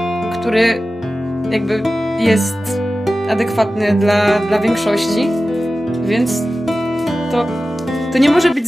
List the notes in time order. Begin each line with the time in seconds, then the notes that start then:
Already playing: F2 A3 F4
0.22 A3
0.63 C4
1.02 C3
1.44 A3
1.85 E4
2.24 G2 D4
2.66 B3
3.07 G4
3.47 A2
3.88 G2
4.27 F2 G4
4.67 E2 E4
5.08 G#3
5.48 B3
5.87 B2
6.28 G#3
6.68 E4
7.07 E2 D4
7.48 A3
7.87 C4
8.27 E4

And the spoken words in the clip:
który jakby jest adekwatny dla, dla większości, więc to, to nie może być